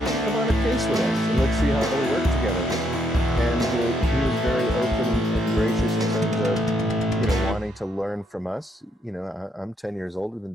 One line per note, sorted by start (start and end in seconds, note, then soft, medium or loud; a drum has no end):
0.05 0.48 D3 medium
0.05 0.49 A3 medium
0.05 snare loud
0.05 ride medium
0.09 0.50 D4 medium
0.27 ride medium
0.48 0.93 A2 medium
0.48 0.96 E3 medium
0.48 0.96 A3 loud
0.48 kick loud
0.48 ride medium
0.72 ride medium
0.93 1.37 A2 medium
0.93 1.18 E3 medium
0.93 snare loud
0.93 ride loud
0.97 1.13 A3 medium
1.14 1.40 A3 medium
1.14 ride medium
1.18 1.39 E3 medium
1.37 1.81 A2 medium
1.37 1.62 E3 medium
1.37 1.58 A3 loud
1.37 kick loud
1.37 ride medium
1.59 1.83 E3 medium
1.59 1.84 A3 medium
1.59 kick medium
1.59 ride medium
1.81 2.03 A2 medium
1.81 2.03 E3 medium
1.81 snare loud
1.81 ride medium
1.86 2.04 A3 medium
2.03 2.24 E2 medium
2.03 2.26 B2 medium
2.03 2.26 E3 medium
2.03 ride medium
2.24 2.68 E2 medium
2.24 2.70 B2 medium
2.24 2.71 E3 medium
2.24 kick loud
2.24 ride loud
2.48 ride medium
2.69 3.13 E2 medium
2.69 2.95 B2 medium
2.69 2.93 E3 medium
2.69 snare loud
2.69 ride medium
2.92 3.16 B2 medium
2.92 3.17 E3 medium
2.92 ride medium
3.15 3.58 E2 medium
3.15 3.39 B2 medium
3.15 3.36 E3 loud
3.15 kick loud
3.15 ride medium
3.37 3.60 B2 medium
3.37 3.62 E3 medium
3.37 kick medium
3.37 ride medium
3.59 4.01 E2 medium
3.59 4.02 B2 medium
3.59 4.03 E3 medium
3.59 snare loud
3.59 ride medium
3.81 ride medium
4.02 7.25 A2 medium
4.02 7.28 E3 medium
4.02 7.29 A3 loud
4.02 kick medium
4.02 crash medium
4.25 kick medium
4.25 crash soft
4.36 crash soft
4.47 kick medium
4.47 crash soft
4.59 crash soft
4.69 kick medium
4.69 crash soft
4.82 crash soft
4.92 kick medium
4.92 crash soft
5.03 crash soft
5.13 kick medium
5.13 crash soft
5.24 crash soft
5.35 kick medium
5.35 crash soft
5.47 crash medium
5.57 kick medium
5.57 crash medium
5.68 crash soft
5.79 kick medium
5.79 crash soft
5.88 crash medium
6.00 snare loud
6.12 snare medium
6.22 high tom medium
6.32 high tom medium
6.45 high tom medium
6.56 mid tom medium
6.67 mid tom medium
6.79 mid tom loud
6.90 mid tom medium
7.01 mid tom medium
7.12 floor tom loud
7.23 7.46 A2 medium
7.23 floor tom loud
7.28 7.48 E3 loud
7.28 7.48 A3 loud
7.28 kick loud
7.28 snare medium
7.28 crash loud